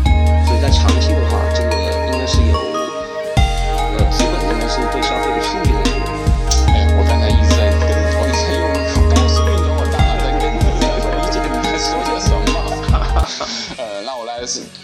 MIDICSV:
0, 0, Header, 1, 6, 480
1, 0, Start_track
1, 0, Key_signature, -4, "minor"
1, 0, Tempo, 413793
1, 68, Time_signature, 4, 2, 24, 8
1, 15350, End_track
2, 0, Start_track
2, 0, Title_t, "Synth bell"
2, 0, Program_c, 0, 98
2, 65, Note_on_c, 0, 80, 92
2, 518, Note_off_c, 0, 80, 0
2, 549, Note_on_c, 0, 82, 82
2, 1000, Note_off_c, 0, 82, 0
2, 1031, Note_on_c, 0, 84, 78
2, 1944, Note_off_c, 0, 84, 0
2, 1988, Note_on_c, 0, 82, 106
2, 2439, Note_off_c, 0, 82, 0
2, 2475, Note_on_c, 0, 84, 85
2, 2923, Note_off_c, 0, 84, 0
2, 2950, Note_on_c, 0, 85, 92
2, 3177, Note_off_c, 0, 85, 0
2, 3183, Note_on_c, 0, 87, 79
2, 3414, Note_off_c, 0, 87, 0
2, 3910, Note_on_c, 0, 79, 103
2, 4360, Note_off_c, 0, 79, 0
2, 4394, Note_on_c, 0, 80, 79
2, 4842, Note_off_c, 0, 80, 0
2, 4869, Note_on_c, 0, 82, 88
2, 5782, Note_off_c, 0, 82, 0
2, 5829, Note_on_c, 0, 80, 101
2, 6280, Note_off_c, 0, 80, 0
2, 6311, Note_on_c, 0, 82, 75
2, 6761, Note_off_c, 0, 82, 0
2, 6790, Note_on_c, 0, 84, 99
2, 7241, Note_off_c, 0, 84, 0
2, 7749, Note_on_c, 0, 80, 98
2, 8200, Note_off_c, 0, 80, 0
2, 8233, Note_on_c, 0, 82, 87
2, 8682, Note_off_c, 0, 82, 0
2, 8711, Note_on_c, 0, 84, 83
2, 9623, Note_off_c, 0, 84, 0
2, 9668, Note_on_c, 0, 82, 111
2, 10120, Note_off_c, 0, 82, 0
2, 10154, Note_on_c, 0, 84, 90
2, 10603, Note_off_c, 0, 84, 0
2, 10629, Note_on_c, 0, 85, 97
2, 10856, Note_off_c, 0, 85, 0
2, 10860, Note_on_c, 0, 87, 84
2, 11092, Note_off_c, 0, 87, 0
2, 11589, Note_on_c, 0, 79, 100
2, 12040, Note_off_c, 0, 79, 0
2, 12071, Note_on_c, 0, 80, 78
2, 12521, Note_off_c, 0, 80, 0
2, 12549, Note_on_c, 0, 82, 87
2, 13462, Note_off_c, 0, 82, 0
2, 13507, Note_on_c, 0, 80, 98
2, 13959, Note_off_c, 0, 80, 0
2, 13989, Note_on_c, 0, 82, 75
2, 14440, Note_off_c, 0, 82, 0
2, 14469, Note_on_c, 0, 84, 100
2, 14920, Note_off_c, 0, 84, 0
2, 15350, End_track
3, 0, Start_track
3, 0, Title_t, "Harp"
3, 0, Program_c, 1, 46
3, 3907, Note_on_c, 1, 77, 102
3, 4629, Note_on_c, 1, 79, 96
3, 4869, Note_on_c, 1, 75, 102
3, 5349, Note_on_c, 1, 80, 96
3, 5830, Note_on_c, 1, 68, 99
3, 5837, Note_off_c, 1, 77, 0
3, 6430, Note_off_c, 1, 79, 0
3, 6543, Note_off_c, 1, 68, 0
3, 6548, Note_on_c, 1, 68, 88
3, 6938, Note_off_c, 1, 75, 0
3, 7089, Note_off_c, 1, 80, 0
3, 7510, Note_on_c, 1, 79, 89
3, 7743, Note_on_c, 1, 80, 112
3, 7812, Note_off_c, 1, 79, 0
3, 8467, Note_off_c, 1, 80, 0
3, 8472, Note_on_c, 1, 80, 87
3, 8708, Note_on_c, 1, 75, 104
3, 9177, Note_off_c, 1, 80, 0
3, 9181, Note_on_c, 1, 80, 96
3, 9185, Note_off_c, 1, 68, 0
3, 9672, Note_on_c, 1, 68, 92
3, 10381, Note_off_c, 1, 68, 0
3, 10386, Note_on_c, 1, 68, 78
3, 10777, Note_off_c, 1, 75, 0
3, 10921, Note_off_c, 1, 80, 0
3, 11347, Note_on_c, 1, 80, 96
3, 11587, Note_on_c, 1, 77, 105
3, 12309, Note_on_c, 1, 79, 97
3, 12379, Note_off_c, 1, 68, 0
3, 12379, Note_off_c, 1, 80, 0
3, 12549, Note_on_c, 1, 75, 98
3, 13028, Note_on_c, 1, 80, 99
3, 13512, Note_on_c, 1, 68, 97
3, 13518, Note_off_c, 1, 77, 0
3, 14111, Note_off_c, 1, 79, 0
3, 14224, Note_off_c, 1, 68, 0
3, 14229, Note_on_c, 1, 68, 91
3, 14618, Note_off_c, 1, 75, 0
3, 14768, Note_off_c, 1, 80, 0
3, 15186, Note_on_c, 1, 79, 89
3, 15350, Note_off_c, 1, 68, 0
3, 15350, Note_off_c, 1, 79, 0
3, 15350, End_track
4, 0, Start_track
4, 0, Title_t, "Flute section"
4, 0, Program_c, 2, 73
4, 70, Note_on_c, 2, 61, 81
4, 71, Note_on_c, 2, 70, 73
4, 71, Note_on_c, 2, 75, 87
4, 72, Note_on_c, 2, 68, 76
4, 3569, Note_off_c, 2, 61, 0
4, 3871, Note_off_c, 2, 70, 0
4, 3871, Note_off_c, 2, 75, 0
4, 3872, Note_off_c, 2, 68, 0
4, 3906, Note_on_c, 2, 77, 91
4, 3907, Note_on_c, 2, 63, 82
4, 3907, Note_on_c, 2, 68, 79
4, 3908, Note_on_c, 2, 70, 78
4, 7709, Note_off_c, 2, 77, 0
4, 7710, Note_off_c, 2, 63, 0
4, 7710, Note_off_c, 2, 70, 0
4, 7749, Note_on_c, 2, 61, 85
4, 7752, Note_on_c, 2, 70, 78
4, 7753, Note_on_c, 2, 75, 96
4, 11269, Note_off_c, 2, 75, 0
4, 11550, Note_off_c, 2, 61, 0
4, 11591, Note_on_c, 2, 77, 89
4, 11593, Note_on_c, 2, 63, 85
4, 15062, Note_off_c, 2, 68, 0
4, 15091, Note_off_c, 2, 63, 0
4, 15350, Note_off_c, 2, 70, 0
4, 15350, Note_off_c, 2, 77, 0
4, 15350, End_track
5, 0, Start_track
5, 0, Title_t, "808-style bass"
5, 0, Program_c, 3, 38
5, 68, Note_on_c, 3, 39, 113
5, 760, Note_off_c, 3, 39, 0
5, 789, Note_on_c, 3, 39, 103
5, 2662, Note_off_c, 3, 39, 0
5, 2710, Note_on_c, 3, 39, 102
5, 2940, Note_off_c, 3, 39, 0
5, 3907, Note_on_c, 3, 29, 109
5, 4599, Note_off_c, 3, 29, 0
5, 4629, Note_on_c, 3, 29, 107
5, 5588, Note_on_c, 3, 31, 104
5, 5605, Note_off_c, 3, 29, 0
5, 6502, Note_off_c, 3, 31, 0
5, 6550, Note_on_c, 3, 29, 105
5, 6909, Note_on_c, 3, 32, 103
5, 6926, Note_off_c, 3, 29, 0
5, 7251, Note_off_c, 3, 32, 0
5, 7270, Note_on_c, 3, 29, 109
5, 7509, Note_on_c, 3, 36, 100
5, 7526, Note_off_c, 3, 29, 0
5, 7737, Note_off_c, 3, 36, 0
5, 7748, Note_on_c, 3, 39, 111
5, 8439, Note_off_c, 3, 39, 0
5, 8469, Note_on_c, 3, 39, 105
5, 10342, Note_off_c, 3, 39, 0
5, 10390, Note_on_c, 3, 39, 105
5, 11543, Note_off_c, 3, 39, 0
5, 11588, Note_on_c, 3, 29, 115
5, 12280, Note_off_c, 3, 29, 0
5, 12308, Note_on_c, 3, 29, 113
5, 13267, Note_on_c, 3, 31, 100
5, 13284, Note_off_c, 3, 29, 0
5, 14181, Note_off_c, 3, 31, 0
5, 14226, Note_on_c, 3, 29, 108
5, 14585, Note_on_c, 3, 32, 100
5, 14602, Note_off_c, 3, 29, 0
5, 14929, Note_off_c, 3, 32, 0
5, 14946, Note_on_c, 3, 29, 107
5, 15186, Note_on_c, 3, 36, 99
5, 15204, Note_off_c, 3, 29, 0
5, 15350, Note_off_c, 3, 36, 0
5, 15350, End_track
6, 0, Start_track
6, 0, Title_t, "Drums"
6, 68, Note_on_c, 9, 36, 110
6, 69, Note_on_c, 9, 42, 66
6, 184, Note_off_c, 9, 36, 0
6, 185, Note_off_c, 9, 42, 0
6, 308, Note_on_c, 9, 42, 65
6, 424, Note_off_c, 9, 42, 0
6, 545, Note_on_c, 9, 42, 70
6, 661, Note_off_c, 9, 42, 0
6, 787, Note_on_c, 9, 42, 80
6, 789, Note_on_c, 9, 36, 88
6, 903, Note_off_c, 9, 42, 0
6, 905, Note_off_c, 9, 36, 0
6, 1026, Note_on_c, 9, 38, 121
6, 1031, Note_on_c, 9, 42, 58
6, 1142, Note_off_c, 9, 38, 0
6, 1147, Note_off_c, 9, 42, 0
6, 1270, Note_on_c, 9, 42, 64
6, 1386, Note_off_c, 9, 42, 0
6, 1510, Note_on_c, 9, 42, 70
6, 1626, Note_off_c, 9, 42, 0
6, 1749, Note_on_c, 9, 42, 38
6, 1865, Note_off_c, 9, 42, 0
6, 1869, Note_on_c, 9, 42, 62
6, 1985, Note_off_c, 9, 42, 0
6, 1990, Note_on_c, 9, 42, 66
6, 2106, Note_off_c, 9, 42, 0
6, 2229, Note_on_c, 9, 42, 64
6, 2345, Note_off_c, 9, 42, 0
6, 2467, Note_on_c, 9, 42, 70
6, 2583, Note_off_c, 9, 42, 0
6, 2710, Note_on_c, 9, 36, 84
6, 2710, Note_on_c, 9, 42, 83
6, 2826, Note_off_c, 9, 36, 0
6, 2826, Note_off_c, 9, 42, 0
6, 3908, Note_on_c, 9, 36, 117
6, 3908, Note_on_c, 9, 42, 68
6, 3908, Note_on_c, 9, 49, 102
6, 4024, Note_off_c, 9, 36, 0
6, 4024, Note_off_c, 9, 42, 0
6, 4024, Note_off_c, 9, 49, 0
6, 4147, Note_on_c, 9, 42, 68
6, 4263, Note_off_c, 9, 42, 0
6, 4385, Note_on_c, 9, 42, 75
6, 4501, Note_off_c, 9, 42, 0
6, 4627, Note_on_c, 9, 42, 86
6, 4629, Note_on_c, 9, 36, 87
6, 4743, Note_off_c, 9, 42, 0
6, 4745, Note_off_c, 9, 36, 0
6, 4866, Note_on_c, 9, 38, 126
6, 4871, Note_on_c, 9, 42, 60
6, 4982, Note_off_c, 9, 38, 0
6, 4987, Note_off_c, 9, 42, 0
6, 5111, Note_on_c, 9, 42, 66
6, 5227, Note_off_c, 9, 42, 0
6, 5227, Note_on_c, 9, 37, 97
6, 5343, Note_off_c, 9, 37, 0
6, 5350, Note_on_c, 9, 42, 74
6, 5466, Note_off_c, 9, 42, 0
6, 5588, Note_on_c, 9, 42, 39
6, 5704, Note_off_c, 9, 42, 0
6, 5708, Note_on_c, 9, 42, 61
6, 5824, Note_off_c, 9, 42, 0
6, 5829, Note_on_c, 9, 42, 69
6, 5945, Note_off_c, 9, 42, 0
6, 6068, Note_on_c, 9, 42, 68
6, 6184, Note_off_c, 9, 42, 0
6, 6307, Note_on_c, 9, 42, 75
6, 6423, Note_off_c, 9, 42, 0
6, 6550, Note_on_c, 9, 36, 87
6, 6550, Note_on_c, 9, 42, 86
6, 6666, Note_off_c, 9, 36, 0
6, 6666, Note_off_c, 9, 42, 0
6, 6788, Note_on_c, 9, 38, 120
6, 6793, Note_on_c, 9, 42, 59
6, 6904, Note_off_c, 9, 38, 0
6, 6909, Note_off_c, 9, 42, 0
6, 7032, Note_on_c, 9, 42, 68
6, 7148, Note_off_c, 9, 42, 0
6, 7269, Note_on_c, 9, 36, 96
6, 7271, Note_on_c, 9, 42, 79
6, 7385, Note_off_c, 9, 36, 0
6, 7387, Note_off_c, 9, 42, 0
6, 7509, Note_on_c, 9, 42, 37
6, 7625, Note_off_c, 9, 42, 0
6, 7629, Note_on_c, 9, 42, 61
6, 7745, Note_off_c, 9, 42, 0
6, 7749, Note_on_c, 9, 36, 113
6, 7749, Note_on_c, 9, 42, 67
6, 7865, Note_off_c, 9, 36, 0
6, 7865, Note_off_c, 9, 42, 0
6, 7990, Note_on_c, 9, 42, 70
6, 8106, Note_off_c, 9, 42, 0
6, 8227, Note_on_c, 9, 42, 71
6, 8343, Note_off_c, 9, 42, 0
6, 8469, Note_on_c, 9, 36, 88
6, 8469, Note_on_c, 9, 42, 86
6, 8585, Note_off_c, 9, 36, 0
6, 8585, Note_off_c, 9, 42, 0
6, 8706, Note_on_c, 9, 38, 125
6, 8711, Note_on_c, 9, 42, 63
6, 8822, Note_off_c, 9, 38, 0
6, 8827, Note_off_c, 9, 42, 0
6, 8950, Note_on_c, 9, 42, 66
6, 9066, Note_off_c, 9, 42, 0
6, 9067, Note_on_c, 9, 37, 102
6, 9183, Note_off_c, 9, 37, 0
6, 9190, Note_on_c, 9, 42, 74
6, 9306, Note_off_c, 9, 42, 0
6, 9429, Note_on_c, 9, 42, 39
6, 9545, Note_off_c, 9, 42, 0
6, 9550, Note_on_c, 9, 42, 65
6, 9666, Note_off_c, 9, 42, 0
6, 9669, Note_on_c, 9, 42, 69
6, 9785, Note_off_c, 9, 42, 0
6, 9908, Note_on_c, 9, 42, 66
6, 10024, Note_off_c, 9, 42, 0
6, 10146, Note_on_c, 9, 42, 73
6, 10262, Note_off_c, 9, 42, 0
6, 10387, Note_on_c, 9, 42, 90
6, 10389, Note_on_c, 9, 36, 90
6, 10503, Note_off_c, 9, 42, 0
6, 10505, Note_off_c, 9, 36, 0
6, 10626, Note_on_c, 9, 38, 121
6, 10630, Note_on_c, 9, 42, 63
6, 10742, Note_off_c, 9, 38, 0
6, 10746, Note_off_c, 9, 42, 0
6, 10869, Note_on_c, 9, 42, 71
6, 10985, Note_off_c, 9, 42, 0
6, 10986, Note_on_c, 9, 37, 97
6, 11102, Note_off_c, 9, 37, 0
6, 11109, Note_on_c, 9, 42, 78
6, 11225, Note_off_c, 9, 42, 0
6, 11347, Note_on_c, 9, 42, 53
6, 11428, Note_off_c, 9, 42, 0
6, 11428, Note_on_c, 9, 42, 53
6, 11508, Note_off_c, 9, 42, 0
6, 11508, Note_on_c, 9, 42, 50
6, 11588, Note_on_c, 9, 36, 116
6, 11589, Note_off_c, 9, 42, 0
6, 11589, Note_on_c, 9, 42, 72
6, 11704, Note_off_c, 9, 36, 0
6, 11705, Note_off_c, 9, 42, 0
6, 11827, Note_on_c, 9, 42, 64
6, 11943, Note_off_c, 9, 42, 0
6, 12066, Note_on_c, 9, 42, 72
6, 12182, Note_off_c, 9, 42, 0
6, 12308, Note_on_c, 9, 42, 89
6, 12309, Note_on_c, 9, 36, 89
6, 12424, Note_off_c, 9, 42, 0
6, 12425, Note_off_c, 9, 36, 0
6, 12545, Note_on_c, 9, 38, 127
6, 12550, Note_on_c, 9, 42, 59
6, 12661, Note_off_c, 9, 38, 0
6, 12666, Note_off_c, 9, 42, 0
6, 12790, Note_on_c, 9, 42, 68
6, 12906, Note_off_c, 9, 42, 0
6, 12907, Note_on_c, 9, 37, 96
6, 13023, Note_off_c, 9, 37, 0
6, 13029, Note_on_c, 9, 42, 77
6, 13145, Note_off_c, 9, 42, 0
6, 13268, Note_on_c, 9, 42, 38
6, 13384, Note_off_c, 9, 42, 0
6, 13387, Note_on_c, 9, 42, 62
6, 13503, Note_off_c, 9, 42, 0
6, 13507, Note_on_c, 9, 42, 67
6, 13623, Note_off_c, 9, 42, 0
6, 13746, Note_on_c, 9, 42, 65
6, 13862, Note_off_c, 9, 42, 0
6, 13984, Note_on_c, 9, 42, 75
6, 14100, Note_off_c, 9, 42, 0
6, 14225, Note_on_c, 9, 42, 87
6, 14227, Note_on_c, 9, 36, 88
6, 14341, Note_off_c, 9, 42, 0
6, 14343, Note_off_c, 9, 36, 0
6, 14465, Note_on_c, 9, 38, 127
6, 14469, Note_on_c, 9, 42, 62
6, 14581, Note_off_c, 9, 38, 0
6, 14585, Note_off_c, 9, 42, 0
6, 14707, Note_on_c, 9, 42, 65
6, 14823, Note_off_c, 9, 42, 0
6, 14946, Note_on_c, 9, 36, 97
6, 14947, Note_on_c, 9, 42, 78
6, 15062, Note_off_c, 9, 36, 0
6, 15063, Note_off_c, 9, 42, 0
6, 15185, Note_on_c, 9, 42, 38
6, 15301, Note_off_c, 9, 42, 0
6, 15304, Note_on_c, 9, 42, 63
6, 15350, Note_off_c, 9, 42, 0
6, 15350, End_track
0, 0, End_of_file